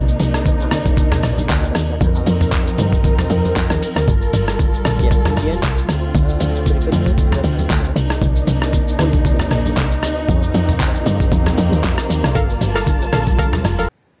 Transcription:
Already playing: C2 C3 A#3 D4 D#4
0.08 shaker
0.20 C2, open hi-hat, high conga, shaker
0.34 cross-stick, shaker
0.45 kick, low conga, shaker
0.60 shaker
0.71 D2, cross-stick, open hi-hat, low conga, shaker
0.86 kick, high conga, shaker
0.97 kick, low conga, shaker
1.12 cross-stick, mid tom, high conga, shaker
1.23 A#1, cross-stick, open hi-hat, shaker
1.38 high conga, shaker
1.49 D2, kick, clap, shaker
1.63 shaker
1.75 D#2, cross-stick, open hi-hat, shaker
2.01 F2 F3 C4 D#4 A#4, kick, low conga, shaker
2.15 shaker
2.26 F2, open hi-hat, high conga, shaker
2.41 mid tom, shaker
2.52 kick, clap, shaker
2.67 shaker
2.78 G2, open hi-hat, low conga, shaker
2.93 kick, high conga, shaker
3.04 kick, low conga, shaker
3.18 cross-stick, mid tom, high conga, shaker
3.30 F2, open hi-hat, shaker
3.45 high conga, shaker
3.56 F2, kick, clap, shaker
3.70 D#2, cross-stick, shaker
3.82 open hi-hat, high conga, shaker
3.96 D2, cross-stick, shaker
4.08 G1 G3 F4 A4, kick, low conga, shaker
4.22 shaker
4.33 G1, open hi-hat, high conga, shaker
4.48 cross-stick, shaker
4.59 kick, low conga, shaker
4.74 shaker
4.85 A#1, cross-stick, open hi-hat, low conga, shaker
4.99 kick, high conga, shaker
5.11 kick, low conga, shaker
5.25 cross-stick, mid tom, high conga, shaker
5.37 F1, cross-stick, open hi-hat, shaker
5.52 high conga, shaker
5.63 C2, kick, clap, shaker
5.77 shaker
5.89 D2 D3 A3 C4, cross-stick, open hi-hat, shaker
6.15 D2, kick, low conga, shaker
6.29 shaker
6.40 D2, open hi-hat, high conga, shaker
6.55 shaker
6.66 kick, low conga, shaker
6.81 shaker
6.92 F2, open hi-hat, low conga, shaker
7.06 kick, high conga, shaker
7.18 kick, low conga, shaker
7.32 cross-stick, mid tom, high conga, shaker
7.44 D2, open hi-hat, shaker
7.58 high conga, shaker
7.70 D2, kick, clap, shaker
7.84 shaker
7.96 C2 C3 A#3 D4 D#4, open hi-hat, shaker
8.10 cross-stick
8.21 C2, kick, low conga, shaker
8.35 shaker
8.47 C2, open hi-hat, high conga, shaker
8.62 cross-stick, shaker
8.73 kick, low conga, shaker
8.88 shaker
8.99 D2, cross-stick, open hi-hat, low conga, shaker
9.13 kick, high conga, shaker
9.25 kick, low conga, shaker
9.39 cross-stick, mid tom, high conga, shaker
9.51 A#1, cross-stick, open hi-hat, shaker
9.65 high conga, shaker
9.77 C2, kick, clap, shaker
9.91 shaker
10.03 D2, cross-stick, open hi-hat, shaker
10.29 F2 F3 A#3 C4, kick, low conga, shaker
10.42 shaker
10.54 F2, open hi-hat, high conga, shaker
10.69 mid tom, shaker
10.79 kick, clap, low conga, shaker
10.95 shaker
11.06 G2, open hi-hat, low conga, shaker
11.20 kick, high conga, shaker
11.32 F2, kick, low conga, shaker
11.46 cross-stick, mid tom, high conga, shaker
11.58 F2, open hi-hat, shaker
11.72 D#2, high conga, shaker
11.84 F2, kick, clap, shaker
11.98 cross-stick, shaker
12.10 D#2, open hi-hat, shaker
12.24 C2, cross-stick, shaker
12.35 G1 G3 F4 A4 A#4 F5 A5, kick, low conga, shaker
12.49 shaker
12.61 G1, open hi-hat, high conga, shaker
12.75 A4 A#4 F5, cross-stick, shaker
12.86 kick, low conga, shaker
13.01 shaker
13.13 A#1 A4 A#4 F5, cross-stick, open hi-hat, low conga, shaker
13.27 kick, high conga, shaker
13.39 A4 A#4 F5, kick, low conga, shaker
13.53 cross-stick, mid tom, high conga, shaker
13.64 F1, cross-stick, open hi-hat, shaker
13.79 A4 A#4 F5, high conga, shaker

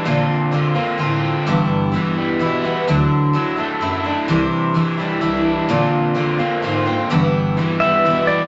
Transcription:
Already playing: D4
0.05 A#2 D3 A#3 C4 F4
0.52 D3 A#3 C4 F4
0.75 A#3 C4 F4
0.98 A2 D3 C4 F4
1.23 C4
1.46 G2 D3 E3 G3 B3 E4
1.92 E3 G3 B3 E4
2.18 G3
2.39 B2 E3 G3 B3 E4
2.64 E3 G3 B3 E4
2.88 D2 D3 F#3 A3 D4 E4
3.33 F#3 A3 D4 E4
3.57 A3 D4 E4
3.81 F#2 F#3 A3 D4 E4
4.04 A3 D4 E4
4.28 C2 C3 E3 G3 D4 E4
4.74 E3 G3 D4 E4
4.98 G3 D4 E4
5.21 C2 E3 G3 D4 E4
5.45 D4
5.68 A#2 D3 A#3 C4 F4
6.14 D3 A#3 C4 F4
6.38 A#3 C4 F4
6.62 G#2 D3 A#3 C4 F4
6.86 A#3 C4 F4
7.10 G2 D3 E3 G3 B3 E4
7.57 E3 G3 B3 E4
7.80 E3 G3 B3 E4 E5
8.05 B2 E3 G3 B3 E4
8.27 E3 G3 B3 E4 D5

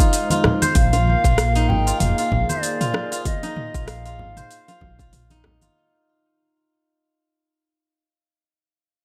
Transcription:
Already playing: G#3 D#4 F4 C5 F5
0.00 F4, shaker
0.13 open hi-hat, shaker
0.30 F4, open hi-hat, high bongo, high conga, shaker
0.44 cross-stick, mid tom, low conga
0.62 C5, open hi-hat, high conga, shaker
0.75 A#1 A#3 F5, kick, open hi-hat, high conga, shaker
0.93 F4, open hi-hat, high bongo, shaker
1.07 high conga
1.22 A#1 F4 G#4, kick, mid tom, shaker
1.38 cross-stick, open hi-hat, shaker
1.55 D#4, open hi-hat, shaker
1.69 G#1 G5, high conga, low conga
1.87 F4, shaker
2.00 F1 F5, mid tom, open hi-hat, shaker
2.18 F4, open hi-hat, shaker
2.32 A#1, kick, low conga
2.49 C5, open hi-hat, high conga, shaker
2.62 D5, open hi-hat, shaker
2.81 F4, mid tom, open hi-hat, shaker
2.94 cross-stick, high bongo
3.12 F4, open hi-hat, shaker
3.25 D#5, kick, open hi-hat, high conga, shaker
3.43 D#4, open hi-hat, high bongo, shaker
3.56 mid tom, high conga
3.74 A#1 F4, kick, open hi-hat, shaker
3.87 F5, cross-stick, open hi-hat, shaker
4.05 F4, open hi-hat, shaker
4.19 G#1, high conga, low conga
4.37 C5, mid tom, open hi-hat, shaker
4.51 open hi-hat, shaker
4.68 F4, open hi-hat, high bongo, shaker
4.81 A#1, kick, low conga
4.99 F4, kick, open hi-hat, high bongo, shaker
5.13 mid tom, open hi-hat, shaker
5.30 D#4, open hi-hat, high bongo, high conga, shaker
5.44 cross-stick, low conga
5.61 F4, open hi-hat, high conga, shaker

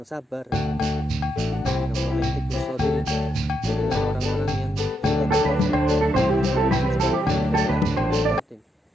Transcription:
0.52 D2 A3 D4 F#4, low agogo, shekere
0.79 D2 A3 D4 F#4, low agogo, shekere
1.10 shekere
1.22 low agogo
1.36 A1 A3 D4, shekere
1.40 F#4
1.52 D4 F#4
1.65 C2 E3 C4 E4 G4, low agogo, shekere
1.95 E3 C4 E4 G4, shekere
2.10 E4 G4
2.14 C4
2.22 low agogo, shekere
2.51 E3 C4, shekere
2.55 E4 G4
2.79 D2 F#3 A3, muted steel-string acoustic guitar stroke, low agogo, shekere
2.83 A4
3.07 D2 F#3, low agogo, shekere
3.11 A3 D4 A4
3.35 shekere
3.50 low agogo
3.63 A1 F#3 A3, shekere
3.68 D4 A4
3.78 D4 A4
3.83 A3
3.91 G1 G3 B3 D4, low agogo, shekere
3.96 A4
4.21 G3 B3 D4 A4, shekere
4.35 D4 A4
4.48 low agogo, shekere
4.76 G3 B3 A4, muted steel-string acoustic guitar stroke, shekere
5.03 D2 F#3 A3 D4 A4, muted conga, low agogo, shekere
5.31 F#3 A3 D4 A4, muted conga, low agogo, shekere
5.35 A4
5.45 D2 B4
5.59 high conga, shekere
5.73 D2 C5, low agogo
5.89 F#3 A3 D4 A4, shekere
6.01 A4
6.14 C2 E3 G3 C4 C5, muted steel-string acoustic guitar stroke, muted conga, low agogo, shekere
6.18 E4 G4
6.29 C4 E4 G4
6.43 C4 E4, muted steel-string acoustic guitar stroke, high conga, shekere
6.47 G4
6.57 G4 A4
6.61 C4 E4
6.71 B4, high conga, low agogo, shekere
6.99 E3 C4 E4 G4 A4, muted conga, shekere
7.13 G4
7.27 D2 F#3 A3 D4 A4, muted conga, low agogo, shekere
7.54 F#3 A3 A4, muted conga, low agogo, shekere
7.59 A4, muted steel-string acoustic guitar stroke
7.69 D2 B4
7.82 high conga, shekere
7.97 A1 C5, low agogo
8.10 F#3 D4 A4, shekere
8.25 D5

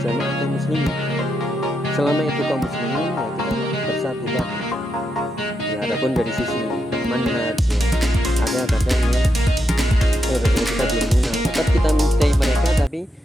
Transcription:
Already playing: C#3 F3 G#3 A#3 F4
0.09 A#4
0.20 G#3 C#4 F4 G#4
0.30 C#4
0.52 G4
0.75 A#3
0.86 G#3 C#4 D#4 F4 A#4, low conga
0.96 G#3
1.08 A#3
1.19 G#3 C#4 F4 C5
1.40 G#3 C#4 F4 A#4
1.62 G#3 C#4 F4 A#4
1.85 G#3
2.07 D#4
2.29 A#3
2.41 D#4
2.62 G#3 C#4 F4 A#4, low conga
2.73 G#3
2.85 G#3
2.95 G#3 C#4 D#4 F4 C5
3.17 G#3 C#4 F4 A#4
3.39 G#3 A#3 C#4 F4 A#4
3.51 high conga
3.73 G#3
3.83 D#4
4.27 A#3
4.39 G#3 C#4 D#4 F4 A#4, low conga
4.49 G#3
4.61 A#3
4.71 G#3 C#4 F4 C5
4.94 G#3 C#4 F4 A#4
5.16 G#3 C#4 F4 A#4
5.38 G#3
5.60 D#4
5.82 A#3
5.94 D#4
6.16 G#3 C#4 F4 A#4, low conga
6.26 G#3
6.38 G#3, high conga
6.48 G#3 C#4 D#4 F4 C5
6.70 G#3 C#4 F4 A#4
6.92 G#3 A#3 C#4 F4 C5
7.04 high conga
7.26 G#3 C#4 F4 G#4, high conga
7.36 D#4
7.58 A#1, kick, closed hi-hat, ride
7.70 snare, closed hi-hat
7.81 A#3, ride
7.92 G#3 C#4 D#4 F4 A#4, closed hi-hat, low conga
8.03 G#3, snare, clap, closed hi-hat, ride
8.14 A#3, kick, closed hi-hat
8.25 G#3 C#4 F4 C5, ride
8.36 closed hi-hat
8.47 G#3 C#4 F4 A#4, closed hi-hat, open hi-hat
8.58 closed hi-hat
8.69 G#1 G#3 C#4 F4 C5, ride
8.81 kick, closed hi-hat
8.91 A#1 G#3, snare, clap, closed hi-hat, ride
9.03 G#3 C#4 F4 G#4, closed hi-hat
9.13 D#4, ride
9.25 kick, closed hi-hat
9.35 A#3, closed hi-hat, ride
9.47 D#4, kick, closed hi-hat
9.57 ride
9.69 G#3 C#4 F4 A#4, closed hi-hat, low conga
9.79 G#3, snare, clap, closed hi-hat, ride
9.91 G#3, kick, closed hi-hat, high conga
10.01 G#3 C#4 D#4 F4 C5, kick, ride
10.13 closed hi-hat
10.23 G#3 C#4 F4 A#4, closed hi-hat, ride
10.35 closed hi-hat
10.45 F1 G#3 A#3 C#4 F4 C5, kick, ride
10.56 snare, closed hi-hat, high conga
10.67 clap, closed hi-hat, ride
10.79 G#3 C#4 F4 G#4, closed hi-hat
10.89 D#4, ride
11.01 snare, closed hi-hat
11.11 kick, closed hi-hat, ride
11.23 snare, closed hi-hat
11.33 A#3, ride
11.45 G#3 C#4 D#4 F4 A#4, closed hi-hat, low conga
11.55 G#3, snare, clap, closed hi-hat, ride
11.67 A#3, kick, closed hi-hat
11.77 G#1 G#3 C#4 F4 C5
11.89 closed hi-hat
11.99 G#3 C#4 F4 A#4, closed hi-hat, open hi-hat
12.11 closed hi-hat
12.21 A#1 G#3 C#4 F4 C5, ride
12.33 kick, closed hi-hat
12.44 G#3, snare, clap, closed hi-hat, ride
12.55 G#3 C#4 F4 G#4, closed hi-hat
12.66 D#4, ride
12.77 kick, closed hi-hat

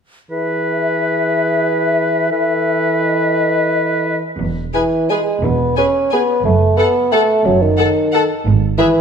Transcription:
0.31 E3 G#4 B4 E5
2.30 E3 A4 B4
3.00 D#5
4.39 E1 E2
4.74 E3 G#4 B4 G#5
5.10 G#3 G#4 B4 G#5
5.44 E1 E2 B3
5.77 C#4 G#4 B4 G#5
6.12 B3 G#4 B4 G#5
6.45 F#1 F#2 A3
6.78 B3 A4 F#5
7.13 A3 A4 F#5
7.45 F#1 F#2 F#3
7.63 D#3
7.78 A4 F#5
8.13 A4 F#5
8.46 G#1 G#2
8.78 E3 G#4 B4 E5

